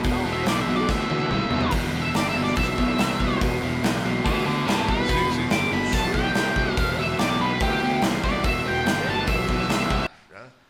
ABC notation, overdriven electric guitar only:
X:1
M:4/4
L:1/8
Q:1/4=143
K:Em
V:1 name="Overdriven electric guitar" clef=bass
[E,,B,,] [E,,B,,] [E,,^C,] [E,,B,,] [E,,B,,] [E,,B,,] [E,,C,] [E,,B,,] | [E,,B,,] [E,,B,,] [E,,^C,] [E,,B,,] [E,,B,,] [E,,B,,] [E,,C,] [E,,B,,] | [E,,B,,] [E,,B,,] [E,,^C,] [E,,B,,] [E,,B,,] [E,,B,,] [E,,C,] [E,,B,,] | [E,,B,,] [E,,B,,] [E,,^C,] [E,,B,,] [E,,B,,] [E,,B,,] [E,,C,] [E,,B,,] |
[E,,B,,] [E,,B,,] [E,,^C,] [E,,B,,] [E,,B,,] [E,,B,,] [E,,C,] [E,,B,,] | [E,,B,,] [E,,B,,] [E,,^C,] [E,,B,,] [E,,B,,] [E,,B,,] [E,,C,] [E,,B,,] |]